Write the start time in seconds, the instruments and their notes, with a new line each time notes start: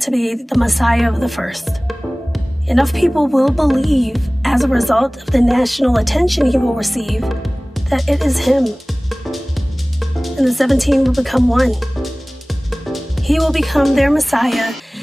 0.54 sub bass D2, kick
0.99 cross-stick
1.13 tine electric piano C4 E4 F4 A4 D5
1.22 cross-stick
1.67 kick, cross-stick
1.81 sub bass C2
1.90 cross-stick
2.04 tine electric piano C4 E4 F4 A4 D5
2.26 sub bass D2
2.35 sub bass D2, kick
2.80 cross-stick
2.94 tine electric piano C4 E4 F4 A4 F5
3.39 cross-stick
3.48 kick, cross-stick
3.62 sub bass C2
3.70 cross-stick
3.84 sub bass C2, kick
4.15 sub bass C2, kick
4.60 cross-stick
4.74 tine electric piano C4 E4 G4 A4 D5
4.83 cross-stick
5.28 kick, cross-stick
5.42 sub bass A1
5.51 cross-stick
5.87 sub bass C2
5.96 sub bass C2, kick
6.41 cross-stick
6.55 tine electric piano C4 E4 G4 A4 G5
7.00 cross-stick
7.08 sub bass C2, kick, cross-stick
7.22 sub bass C2, tine electric piano C4 E4 G4 A4 E5
7.31 cross-stick
7.45 sub bass C2, kick
7.76 sub bass D2, kick, closed hi-hat, shekere
7.90 shekere
7.99 open hi-hat, shekere
8.13 closed hi-hat, shekere
8.21 cross-stick, closed hi-hat, shekere
8.35 tine electric piano C4 E4 F4 A4 D5, shekere
8.44 cross-stick, open hi-hat, shekere
8.58 shekere
8.66 closed hi-hat, shekere
8.80 closed hi-hat, shekere
8.89 kick, cross-stick, open hi-hat, shekere
9.03 sub bass C2, shekere
9.11 cross-stick, closed hi-hat, shekere
9.25 tine electric piano C4 E4 F4 A4 D5, shekere
9.34 open hi-hat, shekere
9.48 sub bass D2, shekere
9.56 sub bass D2, kick, closed hi-hat, shekere
9.71 shekere
9.78 open hi-hat, shekere
9.93 closed hi-hat, shekere
10.02 cross-stick, closed hi-hat, shekere
10.16 tine electric piano C4 E4 F4 A4 F5, shekere
10.24 open hi-hat, shekere
10.38 closed hi-hat, shekere
10.47 closed hi-hat, shekere
10.61 cross-stick, closed hi-hat, shekere
10.69 kick, cross-stick, open hi-hat, shekere
10.83 sub bass C2, shekere
10.92 cross-stick, open hi-hat, shekere
11.05 sub bass C2, kick, shekere
11.14 open hi-hat, shekere
11.28 shekere
11.37 sub bass C2, kick, closed hi-hat, shekere
11.51 shekere
11.59 open hi-hat, shekere
11.73 closed hi-hat, shekere
11.82 cross-stick, closed hi-hat, shekere
11.96 tine electric piano C4 E4 G4 A4 D5, shekere
12.05 open hi-hat, shekere
12.19 shekere
12.27 closed hi-hat, shekere
12.41 closed hi-hat, shekere
12.50 kick, cross-stick, open hi-hat, shekere
12.64 sub bass A1, shekere
12.72 cross-stick, closed hi-hat, shekere
12.86 tine electric piano C4 E4 G4 A4 D5, shekere
12.95 open hi-hat, shekere
13.09 sub bass C2, shekere
13.18 sub bass C2, kick, closed hi-hat, shekere
13.31 shekere
13.40 open hi-hat, shekere
13.54 closed hi-hat, shekere
13.63 cross-stick, closed hi-hat, shekere
13.76 tine electric piano C4 E4 G4 A4 G5, shekere
13.85 cross-stick, open hi-hat, shekere
13.99 kick, closed hi-hat, shekere
14.08 reverse cymbal
14.53 snare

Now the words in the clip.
to be the Messiah of the first. Enough people will believe, as a result of the national attention he will receive, that it is him. And the 17 will become one. He will become their Messiah,